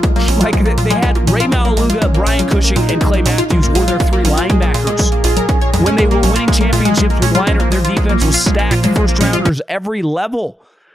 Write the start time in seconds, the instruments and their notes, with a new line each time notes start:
Already playing: synth drone A#2, analog synth lead F3
0.03 synth arpeggio sound G#3, kick, closed hi-hat
0.16 synth arpeggio sound A#3, closed hi-hat, low conga
0.28 analog synth bass A#1, synth arpeggio sound C#4, open hi-hat
0.41 synth arpeggio sound F4, closed hi-hat
0.53 analog synth lead F3, synth arpeggio sound G#3, kick, closed hi-hat, low conga
0.66 synth arpeggio sound A#3, closed hi-hat
0.78 analog synth bass A#2, synth arpeggio sound F4, open hi-hat
0.90 synth arpeggio sound G#3, closed hi-hat, low conga
1.03 synth arpeggio sound G#3, kick, closed hi-hat
1.15 synth arpeggio sound A#3, closed hi-hat
1.27 analog synth bass A#2, synth arpeggio sound C#4, open hi-hat, low conga
1.40 synth arpeggio sound F4, closed hi-hat
1.52 synth arpeggio sound G#3, kick, closed hi-hat
1.65 synth arpeggio sound A#3, closed hi-hat, low conga
1.77 analog synth bass A#1, synth arpeggio sound G#3, open hi-hat
1.90 synth arpeggio sound F4, closed hi-hat
2.01 synth arpeggio sound G#3, analog synth lead C#4, kick, closed hi-hat, low conga
2.14 synth arpeggio sound A#3, closed hi-hat
2.27 analog synth bass A#1, synth arpeggio sound C#4, open hi-hat
2.39 synth arpeggio sound F4, closed hi-hat, low conga
2.51 synth arpeggio sound G#3, kick, closed hi-hat
2.64 synth arpeggio sound A#3, closed hi-hat
2.76 analog synth bass A#2, analog synth lead D#4, synth arpeggio sound F4, open hi-hat, low conga
2.89 synth arpeggio sound G#3, closed hi-hat
3.01 synth arpeggio sound G#3, kick, closed hi-hat
3.13 synth arpeggio sound A#3, closed hi-hat, low conga
3.26 analog synth bass A#2, synth arpeggio sound C#4, open hi-hat
3.38 synth arpeggio sound F4, closed hi-hat
3.50 synth arpeggio sound G#3, analog synth lead F4, kick, closed hi-hat, low conga
3.63 synth arpeggio sound A#3, closed hi-hat
3.75 analog synth bass A#1, synth arpeggio sound G#3, open hi-hat
3.88 synth arpeggio sound F4, closed hi-hat, low conga
4.00 synth arpeggio sound G#3, kick, closed hi-hat
4.13 synth arpeggio sound A#3, closed hi-hat
4.25 analog synth bass A#1, synth arpeggio sound C#4, open hi-hat, low conga
4.37 synth arpeggio sound F4, closed hi-hat
4.50 synth arpeggio sound G#3, analog synth lead G#4, kick, closed hi-hat
4.62 synth arpeggio sound A#3, closed hi-hat, low conga
4.74 analog synth bass A#2, synth arpeggio sound F4, open hi-hat
4.87 synth arpeggio sound G#3, closed hi-hat
4.99 synth arpeggio sound G#3, kick, closed hi-hat, low conga
5.12 synth arpeggio sound A#3, closed hi-hat
5.24 analog synth bass A#1, synth arpeggio sound F4, open hi-hat
5.37 synth arpeggio sound A#4, closed hi-hat, low conga
5.49 synth arpeggio sound C#4, kick, closed hi-hat
5.61 synth arpeggio sound C#5, closed hi-hat
5.74 analog synth bass F2, synth arpeggio sound G#3, open hi-hat, low conga
5.86 synth arpeggio sound C#4, closed hi-hat
5.98 synth arpeggio sound G#3, analog synth lead A#3, kick, closed hi-hat
6.11 synth arpeggio sound A#3, closed hi-hat
6.23 analog synth bass A#1, synth arpeggio sound C#4, open hi-hat, low conga
6.36 synth arpeggio sound F4, closed hi-hat
6.48 synth arpeggio sound G#3, kick, closed hi-hat
6.61 synth arpeggio sound A#3, closed hi-hat, low conga
6.73 analog synth bass A#2, analog synth lead G#3, synth arpeggio sound F4, open hi-hat
6.85 synth arpeggio sound G#3, closed hi-hat
6.97 synth arpeggio sound G#3, kick, closed hi-hat, low conga
7.10 synth arpeggio sound A#3, closed hi-hat
7.22 analog synth bass A#2, synth arpeggio sound C#4, open hi-hat
7.35 synth arpeggio sound F4, closed hi-hat, low conga
7.47 analog synth lead F3, synth arpeggio sound C#4, kick, closed hi-hat
7.60 synth arpeggio sound A#3, closed hi-hat
7.72 analog synth bass A#1, synth arpeggio sound G#3, open hi-hat, low conga
7.85 synth arpeggio sound F4, closed hi-hat
7.97 synth arpeggio sound G#3, kick, closed hi-hat
8.09 synth arpeggio sound A#3, closed hi-hat, low conga
8.21 analog synth bass A#1, synth arpeggio sound C#4, open hi-hat
8.34 synth arpeggio sound F4, closed hi-hat
8.46 analog synth lead F3, synth arpeggio sound G#3, kick, closed hi-hat, low conga
8.59 synth arpeggio sound A#3, closed hi-hat
8.71 analog synth bass A#2, synth arpeggio sound F4, open hi-hat
8.84 synth arpeggio sound G#3, closed hi-hat, low conga
8.96 synth arpeggio sound G#3, kick, closed hi-hat
9.09 synth arpeggio sound A#3, closed hi-hat
9.21 analog synth bass A#2, synth arpeggio sound C#4, open hi-hat, low conga
9.33 synth arpeggio sound F4, closed hi-hat
9.45 synth arpeggio sound C#4, kick, closed hi-hat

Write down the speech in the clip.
like they had Ray Maualuga, Brian Cushing, and Clay Matthews were their three linebackers. When they were winning championships with Leinart, their defense was stacked, first rounders every level.